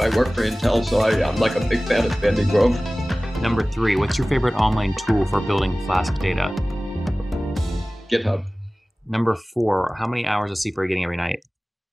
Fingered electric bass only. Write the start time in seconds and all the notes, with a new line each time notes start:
0.01 C2
0.25 F2
0.37 F1
0.62 F1
0.87 F1
1.25 F2
1.61 F1
1.99 C2
2.24 F2
2.36 F1
2.61 F1
2.98 D2
3.10 F2
3.35 C2
3.60 G1
3.97 D2
4.22 G2
4.34 G1
4.59 G1
4.83 G1
5.21 G2
5.58 G1
5.96 D2
6.21 G2
6.33 G1
6.57 G1
6.95 E2
7.07 G2
7.32 D2
7.56 F1